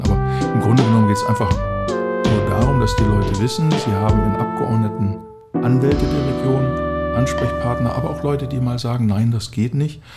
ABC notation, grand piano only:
X:1
M:4/4
L:1/8
Q:"Swing 16ths" 1/4=82
K:D
V:1 name="Grand piano"
z [E,=CDB] z3 [F,_B,=F^G] [^F,^A,^EG] z | [=F,A,EG] z2 [F,A,E^GA]3 z [E,B,D^F] | [E,B,DF]8 |]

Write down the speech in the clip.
Aber im Grunde genommen geht es einfach nur darum, dass die Leute wissen, sie haben in Abgeordneten Anwälte der Region, Ansprechpartner, aber auch Leute, die mal sagen, nein, das geht nicht,